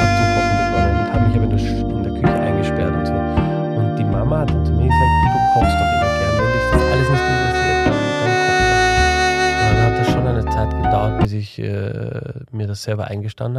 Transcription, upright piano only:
0.00 2.22 F4 medium
0.00 2.23 A#4 medium
0.00 2.22 A5 medium
2.24 6.69 F4 medium
2.24 6.70 G4 medium
2.24 6.70 D5 medium
6.72 11.18 F#4 soft
6.72 11.18 C5 medium
6.72 11.17 D#5 medium
10.47 10.82 A5 medium
10.84 11.19 F#5 medium
11.19 11.25 F4 medium
11.19 11.25 A#4 medium
11.19 11.25 A5 medium

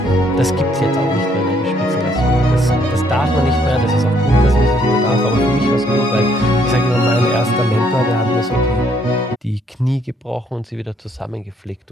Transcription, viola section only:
0.06 0.58 F#3 soft
0.06 0.59 C#4 soft
0.59 1.64 E3 soft
0.59 1.11 E4 soft
1.12 1.63 C#4 soft
1.64 2.16 F#3 soft
1.64 2.16 C#4 soft
2.17 2.69 D#3 soft
2.17 3.21 D#4 soft
2.70 3.74 D#3 soft
3.23 3.74 B3 soft
3.75 4.27 D#3 soft
3.75 4.27 B3 soft
4.29 4.54 G#3 soft
4.29 4.54 D#4 soft
4.55 4.81 G#3 soft
4.55 4.80 D#4 soft
4.82 5.07 G#3 soft
4.82 5.07 D#4 soft
5.08 5.33 G#3 soft
5.08 5.34 D#4 soft
5.34 5.60 G#3 soft
5.34 5.60 C#4 soft
5.61 5.86 G#3 soft
5.61 5.86 C#4 soft
5.87 6.13 G#3 soft
5.87 6.13 C#4 soft
6.14 6.40 G#3 soft
6.14 6.40 C#4 soft
6.41 6.66 F#3 soft
6.41 6.66 C#4 soft
6.67 6.93 F#3 soft
6.67 6.93 C#4 soft
6.94 7.19 F#3 soft
6.94 7.19 C#4 soft
7.20 7.45 F#3 soft
7.20 7.45 C#4 soft
7.46 7.71 F#3 soft
7.46 7.71 C#4 soft
7.72 7.97 F#3 soft
7.72 7.98 C#4 soft
7.98 8.24 F#3 soft
7.98 8.24 C#4 soft
8.25 8.50 F#3 soft
8.25 8.51 C#4 soft
8.52 8.77 F#3 soft
8.52 8.77 D#4 soft
8.78 9.04 F#3 soft
8.78 9.04 D#4 soft
9.05 9.30 F#3 soft
9.05 9.30 D#4 soft
9.31 9.36 F#3 soft
9.31 9.36 D#4 soft

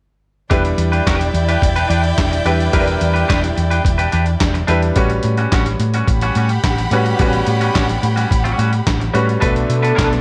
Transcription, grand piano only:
0.51 1.37 G3 medium
0.51 1.38 D4 medium
0.51 1.38 E4 medium
0.51 1.38 B4 medium
2.45 2.67 G3 medium
2.45 2.67 D4 medium
2.45 2.68 E4 medium
2.45 2.68 B4 medium
2.72 3.59 G3 medium
2.72 3.60 D4 medium
2.72 3.60 E4 medium
2.72 2.80 A#4 medium
2.80 3.63 B4 loud
4.68 4.90 G3 medium
4.68 4.90 D4 medium
4.68 4.91 E4 medium
4.68 4.91 B4 medium
4.96 5.83 G3 medium
4.96 5.83 C#4 medium
4.96 5.83 F#4 medium
4.96 5.84 B4 medium
6.91 7.13 G3 medium
6.91 7.14 C#4 medium
6.91 7.14 F#4 medium
6.91 7.14 B4 medium
7.20 8.06 G3 medium
7.20 7.26 B3 medium
7.20 8.07 F#4 medium
7.20 8.07 B4 medium
7.27 8.10 C#4 medium
9.13 9.36 G3 medium
9.13 9.36 C#4 medium
9.13 9.36 F#4 medium
9.13 9.36 B4 medium
9.42 10.20 A3 medium
9.42 10.20 D4 medium
9.42 10.20 F#4 medium
9.42 10.20 B4 medium

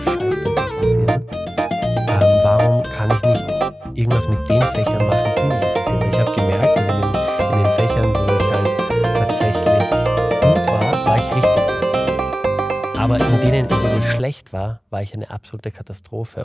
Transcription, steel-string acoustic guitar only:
0.06 0.19 F4 medium
0.20 0.31 F#4 medium
0.31 0.45 G4 medium
0.45 0.57 A#4 medium
0.57 0.70 C5 loud
0.70 0.82 A4 medium
0.82 0.91 A#4 medium
1.32 1.46 D#5 medium
1.46 1.57 F5 medium
1.57 1.70 G#5 loud
1.71 1.82 F5 loud
1.82 1.96 D#5 medium
1.96 2.07 G5 medium
2.07 2.21 G#5 loud
2.21 2.80 D#5 loud
2.84 3.20 C5 medium
3.23 3.34 D#5 loud
3.35 3.48 F5 loud
3.48 3.60 D#5 medium
4.10 4.47 C5 medium
4.50 4.61 D#5 loud
4.61 4.74 F5 medium
4.74 4.81 D#5 loud
5.12 5.35 D#5 loud
5.37 5.60 F5 loud
5.62 5.75 D#5 medium
5.75 5.87 F5 loud
6.13 6.36 D#5 medium
6.38 6.61 F5 loud
6.63 6.75 D#5 medium
6.76 6.88 F5 loud
7.14 7.37 D#5 loud
7.40 7.63 F5 loud
7.65 7.78 D#5 medium
7.78 7.85 F5 loud
8.15 8.28 D5 medium
8.28 8.39 B4 medium
8.40 8.53 C5 loud
8.53 8.65 D#4 medium
8.65 8.79 G4 medium
8.79 8.90 C5 loud
8.90 9.04 A#4 medium
9.04 9.15 C5 medium
9.15 9.29 D5 medium
9.29 9.40 D#5 loud
9.41 9.54 F5 loud
9.55 9.66 A#4 medium
9.66 9.79 D#5 medium
9.80 9.92 G5 loud
9.92 10.05 F5 loud
10.05 10.16 D5 medium
10.17 10.30 A#4 medium
10.31 10.41 D5 medium
10.42 10.55 D#5 loud
10.55 10.67 F5 loud
10.67 10.81 G#5 loud
10.81 10.92 F#5 loud
10.93 11.06 G5 medium
11.07 11.17 G#5 loud
11.18 11.31 F5 loud
11.31 11.42 D5 medium
11.43 11.56 D#5 loud
11.57 11.68 D5 loud
11.68 11.81 C5 medium
11.82 11.93 D5 loud
11.93 12.07 D#5 loud
12.08 12.15 G4 loud
12.94 13.43 C3 medium
13.19 13.33 D#3 medium
13.19 13.33 G3 medium
13.19 13.34 C4 loud
13.19 13.32 G4 loud
13.33 13.46 C4 soft
13.33 13.44 G4 medium
13.46 13.94 G2 medium
13.69 13.94 D#3 medium
13.69 13.95 G3 medium
13.69 13.95 C4 medium
13.69 13.96 G4 loud
13.96 14.20 A#2 medium

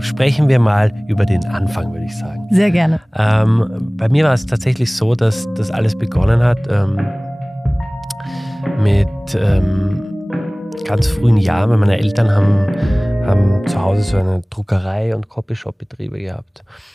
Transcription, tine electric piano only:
0.00 1.16 A#2 soft
0.00 1.16 G#3 soft
0.00 1.16 C#4 medium
0.00 1.21 D#5 medium
0.00 1.16 F5 medium
1.16 1.54 A#2 soft
1.16 1.54 G#3 soft
1.16 1.54 C#4 soft
1.16 2.37 F5 medium
3.24 3.84 G#2 medium
3.24 3.84 F#3 soft
3.24 3.84 C4 medium
5.32 5.71 G#2 soft
5.32 5.71 F#3 soft
5.32 5.71 C4 soft
5.32 6.18 C5 medium
6.15 6.76 C3 soft
6.15 6.75 C#3 soft
6.15 6.76 F3 soft
6.15 7.01 C#5 medium
6.97 7.84 F5 medium
7.80 8.67 A#5 loud
8.25 8.62 C#3 soft
8.25 8.63 F3 soft
8.25 8.63 C4 soft
8.63 9.44 C#5 medium
9.47 11.12 F3 soft
9.47 11.12 G#3 soft
9.47 11.13 D#4 medium
9.47 10.34 D#5 medium
10.30 10.74 B4 medium
10.72 12.36 A#4 medium
11.16 11.75 A#2 medium
11.16 11.75 G#3 medium
11.16 11.76 D4 medium
12.80 13.20 A#3 medium
12.80 13.22 C#4 medium
12.80 13.23 F4 medium
12.86 13.24 G#4 medium
12.86 13.24 C5 medium
13.21 14.21 A#3 medium
13.21 14.21 C#4 medium
13.25 14.21 F4 medium
13.25 14.21 G#4 medium
13.25 14.21 C5 medium

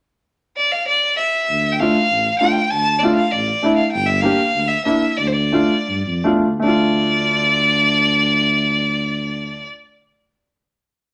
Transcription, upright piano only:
1.80 1.95 A3 medium
1.80 1.96 D4 medium
1.80 1.96 F4 medium
2.40 2.56 A3 soft
2.40 2.56 D4 soft
2.40 2.57 F4 medium
3.02 3.18 A3 medium
3.02 3.18 D4 medium
3.02 3.19 F4 medium
3.62 3.78 A3 medium
3.62 3.79 D4 medium
3.62 3.79 E4 medium
4.22 4.39 A#3 medium
4.22 4.39 D4 soft
4.22 4.40 G4 medium
4.85 5.02 A#3 medium
4.85 5.03 D4 medium
4.85 5.03 E4 medium
5.52 5.70 A3 medium
5.52 5.71 D4 medium
5.52 5.71 F4 medium
6.24 6.44 A3 medium
6.24 6.44 D4 medium
6.24 6.45 F4 medium
6.60 9.62 A3 medium
6.60 9.66 D4 medium
6.68 9.71 F4 medium

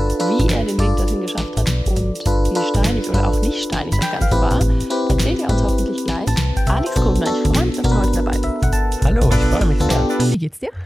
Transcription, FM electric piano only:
0.00 0.17 D4 medium
0.00 0.18 F4 medium
0.00 0.18 A4 medium
0.00 0.18 B4 medium
0.19 0.74 D4 medium
0.19 0.74 F4 medium
0.19 0.74 A4 medium
0.19 0.75 B4 medium
0.79 1.87 D4 medium
0.79 1.87 F4 medium
0.79 1.88 A4 medium
0.79 1.88 D5 medium
2.26 2.53 D4 medium
2.26 2.53 F4 medium
2.26 2.53 A4 medium
2.26 2.54 B4 medium
2.55 3.09 D4 medium
2.55 3.10 F4 medium
2.55 3.10 A4 medium
2.55 3.10 B4 medium
3.14 4.22 D4 medium
3.14 4.22 F4 medium
3.14 4.23 A4 medium
3.14 4.23 B4 medium
3.93 4.02 B5 medium
4.03 4.21 G5 medium
4.22 4.50 F5 medium
4.31 4.86 C4 medium
4.31 4.86 E4 medium
4.31 4.86 G4 medium
4.31 4.86 B4 loud
4.90 5.44 C4 medium
4.90 5.45 E4 medium
4.90 5.45 G4 medium
4.90 5.45 B4 medium
5.49 6.58 C4 medium
5.49 6.58 E4 medium
5.49 6.58 G4 medium
5.49 6.08 B4 medium
6.28 6.55 A5 medium
6.57 6.66 G5 medium
6.67 6.85 E5 medium
6.87 7.14 C5 medium
6.96 7.23 B3 medium
6.96 7.23 D4 medium
6.96 7.24 F#4 medium
6.96 7.24 A4 medium
7.25 7.80 B3 medium
7.25 7.80 D4 medium
7.25 7.80 F#4 medium
7.25 7.80 A4 loud
7.84 8.93 B3 medium
7.84 8.93 D4 medium
7.84 8.93 F#4 medium
7.84 7.93 A#4 medium
7.92 8.97 B4 loud
8.44 8.62 E5 medium
8.63 8.72 F#5 medium
8.73 9.28 A5 medium
9.31 9.74 B3 medium
9.31 9.74 D4 medium
9.31 9.74 F4 medium
9.31 9.74 A4 loud
9.80 9.89 B3 medium
9.80 9.89 D4 medium
9.80 9.90 F4 medium
9.80 9.90 A4 loud
9.90 10.34 B3 medium
9.90 10.34 D4 medium
9.90 10.34 F4 medium
9.90 10.34 G4 loud

